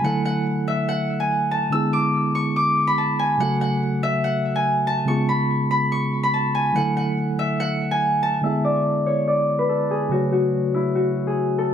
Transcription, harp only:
X:1
M:4/4
L:1/16
Q:1/4=143
K:F#m
V:1 name="Harp"
f2 f2 z2 e2 f3 g3 a2 | e'2 d'2 z2 c'2 d'3 b a2 g2 | f2 f2 z2 e2 f3 g3 a2 | c'2 b2 z2 b2 c'3 b a2 g2 |
f2 f2 z2 e2 f3 g3 a2 | e2 d2 z2 c2 d3 B A2 G2 | F2 F2 z2 E2 F3 G3 A2 |]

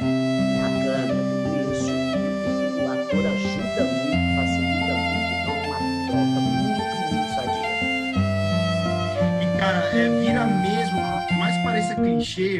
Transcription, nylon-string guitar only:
X:1
M:4/4
L:1/8
Q:1/4=59
K:Cmix
V:1 name="Nylon-string guitar"
(3C, G, G (3G, G C (3G, C G (3G, G C | (3F,, A, A (3A, A C (3C, A, A (3A, A C | (3G,, F, F (3F, F B, (3D, F, F (3F, F B, |]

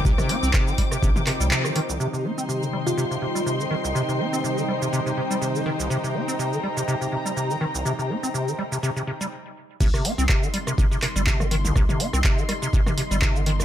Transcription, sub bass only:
X:1
M:4/4
L:1/16
Q:"Swing 16ths" 1/4=123
K:Cm
V:1 name="Sub bass" clef=bass
C,, G,,, z C,, z4 B,,, z2 C,, z4 | z16 | z16 | z16 |
z16 | C,, G,,, z C,, z6 z G,,,4- G,,, | C,, G,,, z C,, z6 z G,,,4- G,,, |]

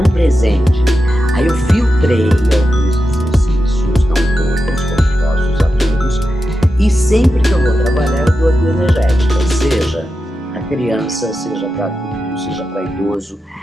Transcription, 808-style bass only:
X:1
M:4/4
L:1/16
Q:1/4=146
K:F#dor
V:1 name="808-style bass" clef=bass
B,,,6 B,,,8- B,,,2 | B,,,3 F,,3 B,,,8 D,,2 | F,,,6 F,,,8- F,,,2 | F,,,6 F,,,8- F,,,2 |
B,,,6 B,,,8- B,,,2 | B,,,3 F,,3 B,,,8 D,,2 | z16 | z16 |]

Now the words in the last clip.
um presente. Aí eu filtrei alguns exercícios, não todos, que eu não posso usar todos, e sempre que eu vou trabalhar eu dou a bioenergética, seja para criança, seja para adulto, seja para idoso.